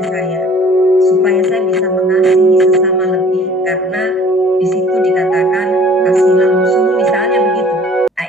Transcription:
Already playing: F#4 G#4 B4 C#5 E5 F#5
0.24 B4
1.07 C#5
2.74 F#5
4.87 F#5
5.30 G#5
6.15 F#5
7.00 G#5
7.84 F#5

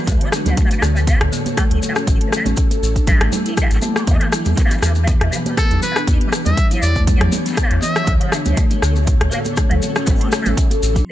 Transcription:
Already playing: F#4
0.07 D2 D3 A3 A4 C#5, kick, closed hi-hat, muted conga, high conga, maracas
0.21 closed hi-hat
0.32 D4, cross-stick, maracas
0.45 D2, closed hi-hat, muted conga, high conga, low conga, maracas
0.57 A3, kick, closed hi-hat, maracas
0.71 closed hi-hat, muted conga, maracas
0.82 D2 D3, cross-stick, maracas
0.96 muted conga, maracas
1.07 A2, kick, closed hi-hat, high conga, maracas
1.21 D2, cross-stick, closed hi-hat
1.32 D3, muted conga, high conga, maracas
1.46 closed hi-hat, high conga, maracas
1.57 A3, kick, cross-stick, closed hi-hat, muted conga, maracas
1.70 D2, closed hi-hat, low conga
1.82 muted conga, maracas
1.96 C#4, cross-stick, maracas
2.07 A1 E3 A3 D4 G4, kick, closed hi-hat, muted conga, high conga, maracas
2.21 A3, closed hi-hat
2.32 cross-stick, maracas
2.45 A1 C#4, closed hi-hat, muted conga, high conga, low conga, maracas
2.57 kick, closed hi-hat, maracas
2.71 A4, closed hi-hat, muted conga, maracas
2.82 A1, maracas
2.96 D4, kick, closed hi-hat, muted conga, maracas
3.07 kick, closed hi-hat, low conga, maracas
3.21 A1 A3, cross-stick, closed hi-hat
3.32 muted conga, high conga, low conga, maracas
3.46 E4, closed hi-hat, maracas
3.57 kick, cross-stick, closed hi-hat, maracas
3.71 A1, closed hi-hat, maracas
3.82 A3, muted conga, high conga, maracas
3.96 cross-stick, maracas
4.07 E2 E3 B3 G4 B4, kick, closed hi-hat, muted conga, high conga, maracas
4.21 closed hi-hat
4.32 E4, cross-stick, maracas
4.45 E2, closed hi-hat, muted conga, high conga, low conga, maracas
4.57 B3, kick, closed hi-hat, maracas
4.71 closed hi-hat, muted conga, maracas
4.82 E2 E3, cross-stick, maracas
4.95 muted conga, maracas
5.06 B2, kick, closed hi-hat, high conga, maracas
5.21 E2, cross-stick, closed hi-hat
5.32 E3, muted conga, high conga, maracas
5.46 closed hi-hat, high conga, maracas
5.57 B3 A4, kick, cross-stick, closed hi-hat, muted conga, maracas
5.71 E2, closed hi-hat, low conga
5.82 B4, muted conga, maracas
5.96 D4, cross-stick, maracas
6.07 E2 C#5, kick, closed hi-hat, muted conga, high conga, maracas
6.21 E3, closed hi-hat
6.33 cross-stick, maracas
6.45 E2 G3 E5, closed hi-hat, muted conga, high conga, low conga, maracas
6.57 kick, closed hi-hat, maracas
6.71 E4, closed hi-hat, muted conga, maracas
6.82 E2 D5, maracas
6.96 A3, kick, muted conga, maracas
7.07 kick, closed hi-hat, low conga, maracas
7.21 E2 E3, cross-stick, closed hi-hat
7.32 muted conga, high conga, low conga, maracas
7.46 B3, closed hi-hat, maracas
7.57 kick, cross-stick, closed hi-hat, maracas
7.71 E2, closed hi-hat
7.82 E3 E5, muted conga, high conga, maracas
7.96 cross-stick, maracas
8.07 D2 D3 A3 F#4 A4 C#5, kick, closed hi-hat, muted conga, high conga, maracas
8.21 closed hi-hat
8.32 D4, cross-stick, maracas
8.45 D2, closed hi-hat, muted conga, high conga, low conga, maracas
8.57 A3, kick, closed hi-hat, maracas
8.71 closed hi-hat, muted conga, maracas
8.82 D2 D3, cross-stick, maracas
8.96 muted conga, maracas
9.07 A2, kick, closed hi-hat, high conga, maracas
9.21 D2, cross-stick, closed hi-hat
9.32 D3, muted conga, high conga, maracas
9.45 closed hi-hat, high conga, maracas
9.57 A3, kick, cross-stick, closed hi-hat, muted conga, maracas
9.71 D2, closed hi-hat, low conga
9.82 muted conga, maracas
9.96 C#4, cross-stick, maracas
10.07 A1 D3 E3 G4, kick, closed hi-hat, muted conga, high conga, low conga, maracas
10.21 A3, closed hi-hat
10.32 cross-stick, maracas
10.46 A1 C#4, closed hi-hat, muted conga, high conga, low conga, maracas
10.57 kick, closed hi-hat, maracas
10.71 A4, closed hi-hat, muted conga, maracas
10.82 A1, maracas
10.96 D4, kick, closed hi-hat, muted conga, maracas

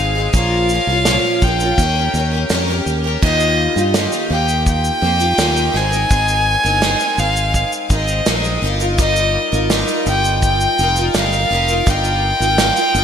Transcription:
Already playing: G#1 G#3 C4 D#4 G#4 F5
0.15 G#3 C4 D#4 G#4
0.33 A#1 A#2 F3 C#4 F4 A#4 F5, kick, shaker
0.69 F3 C#4 F4 A#4, shaker
0.87 C2 C#4 F4 A#4
1.05 A#2 F3 C#4 F4 A#4, snare, shaker
1.42 A#1 F3 C#4 F4 A#4 G5, kick, shaker
1.60 C#4 F4 A#4, shaker
1.78 D#2 D#3 C#4 G4 A#4, kick, shaker
1.96 C#4 G4 A#4
2.14 D#2 D#3 C#4 G4 A#4, shaker
2.32 C#4 G4 A#4
2.50 F2 D#3 C#4 G4 A#4, snare, shaker
2.68 C#4 G4 A#4
2.86 D#2, shaker
3.04 C#4 G4 A#4
3.22 D#2 D#3 A#3 D#4 F4 G4 D#5, kick, crash
3.40 shaker
3.76 G2 D#4 F4 G4, shaker
3.94 D#3 A#3 D#4 F4 G4, snare, shaker
4.12 shaker
4.30 D#2 A#3 D#4 F4 G4 G5
4.49 shaker
4.66 G5, kick, shaker
4.84 shaker
5.01 F2 A#3 D#4 F4 G4
5.20 D#4 F4 G4, shaker
5.38 D#2 D#3 A#3 D#4 F4 G4, snare, shaker
5.57 shaker
5.73 G#1 G#3 C4 D#4 A#4 G#5, snare
5.91 C4 D#4 A#4, shaker
6.10 G#1 G#3 C4 D#4 A#4, kick, shaker
6.28 shaker
6.64 G1 C4 D#4 A#4, shaker
6.81 G#3 C4 D#4 A#4, snare, shaker
6.99 C4 D#4 A#4, shaker
7.17 G#1 G#3 C4 D#4 A#4 F5, shaker
7.36 shaker
7.54 F5, kick, shaker
7.72 shaker
7.89 G#1 G#3 C4 D#4 A#4 D#5, kick, shaker
8.08 shaker
8.26 A#1 G#3 C4 D#4 A#4, snare, shaker
8.44 shaker
8.62 G1 G3 D#4 F4 A#4
8.80 D#4 F4 A#4, shaker
8.98 G3 D#4 F4 A#4 D#5, kick, shaker
9.16 shaker
9.52 G#1 D#4 F4 A#4, shaker
9.70 G3 D#4 F4 A#4, snare, shaker
9.88 shaker
10.06 G1 G3 D#4 F4 A#4 G5, shaker
10.24 shaker
10.42 G5, kick, shaker
10.61 shaker
10.78 F1 G3 D#4 F4 A#4, shaker
10.96 D#4 F4 A#4, shaker
11.14 G1 G3 D#4 F4 A#4 F5, snare, shaker
11.32 shaker
11.50 F1 G3 D#4 F4 A#4
11.68 D#4 F4 A#4, shaker
11.86 G1 G3 D#4 F4 A#4 G5, kick, shaker
12.04 shaker
12.40 G#1 D#4 F4 A#4, shaker
12.58 G3 D#4 F4 A#4, snare, shaker
12.76 D#4 F4 A#4, shaker
12.94 G1 G3 D#4 F4 A#4, shaker

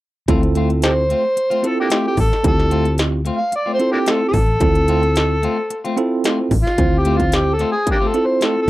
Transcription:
0.28 D2 A3 C4 E4 F4 A4, kick, closed hi-hat
0.43 muted clean electric guitar stroke, closed hi-hat
0.55 A3 C4 F4, closed hi-hat
0.70 muted clean electric guitar stroke, closed hi-hat
0.82 G4 A4 C5, snare, closed hi-hat
0.97 muted clean electric guitar stroke
1.09 A3 C4 F4, closed hi-hat
1.24 muted clean electric guitar stroke
1.36 muted clean electric guitar stroke, closed hi-hat
1.50 A3 C4 F4, closed hi-hat
1.63 C4 E4 F4 A4, muted clean electric guitar stroke, closed hi-hat
1.80 A#3 D4 G4
1.90 A3 C4 F4, snare, closed hi-hat
2.05 G4, muted clean electric guitar stroke
2.17 A1 A4, muted clean electric guitar stroke, kick, open hi-hat
2.33 snare
2.43 D2 C4 E4 F4 G4 A4, kick, closed hi-hat
2.59 muted clean electric guitar stroke, snare
2.70 A3 C4 F4, closed hi-hat
2.85 muted clean electric guitar stroke, closed hi-hat
2.98 snare, closed hi-hat
3.12 muted clean electric guitar stroke
3.25 A3 C4 F4, closed hi-hat
3.37 F5, muted clean electric guitar stroke
3.52 D5, muted clean electric guitar stroke, closed hi-hat
3.66 A3 C4 F4
3.74 C5
3.79 C4 E4 F4 A4, muted clean electric guitar stroke, closed hi-hat
3.92 A#3 D4 G4
4.06 A3 C4 F4, snare, closed hi-hat
4.11 A4
4.21 muted clean electric guitar stroke
4.29 A4
4.33 A1, muted clean electric guitar stroke, kick, open hi-hat
4.60 D2 C4 E4 F4 A4, kick, closed hi-hat
4.75 muted clean electric guitar stroke, closed hi-hat
4.88 A3 C4 F4, closed hi-hat
5.02 muted clean electric guitar stroke, closed hi-hat
5.16 snare, closed hi-hat
5.30 muted clean electric guitar stroke
5.42 A3 C4 F4, closed hi-hat
5.58 muted clean electric guitar stroke
5.70 muted clean electric guitar stroke, closed hi-hat
5.84 A3 C4 F4, closed hi-hat
5.96 C4 E4 F4 A4, muted clean electric guitar stroke, closed hi-hat
6.24 A3 C4 F4, snare, closed hi-hat
6.39 muted clean electric guitar stroke
6.51 A1, muted clean electric guitar stroke, kick, open hi-hat
6.62 F4, muted fingered electric bass stroke
6.67 snare
6.78 D2 C4 E4 F4 C5, kick, closed hi-hat
6.93 muted clean electric guitar stroke
6.99 G4
7.05 A3 C4 F4, closed hi-hat
7.17 F4, muted clean electric guitar stroke, kick, closed hi-hat
7.32 snare, closed hi-hat
7.36 G4
7.47 muted clean electric guitar stroke
7.53 A4
7.59 A3 C4 F4, snare, closed hi-hat
7.72 G#4, muted clean electric guitar stroke
7.86 muted clean electric guitar stroke, kick, closed hi-hat
7.91 A#3 D4 G4
8.01 A3 C4 F4
8.08 A4
8.14 C4 E4 F4 A4, muted clean electric guitar stroke, closed hi-hat
8.26 C5
8.41 A3 C4 F4 A4, snare, closed hi-hat
8.56 muted clean electric guitar stroke
8.62 A4

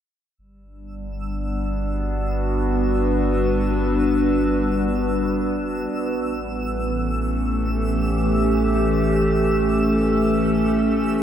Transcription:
0.37 G1 G3 E6
0.62 D4
0.77 B3
1.67 F#4
1.94 B4
5.91 A1 E3
6.28 A3
6.45 C#4
6.50 A4
7.28 G4

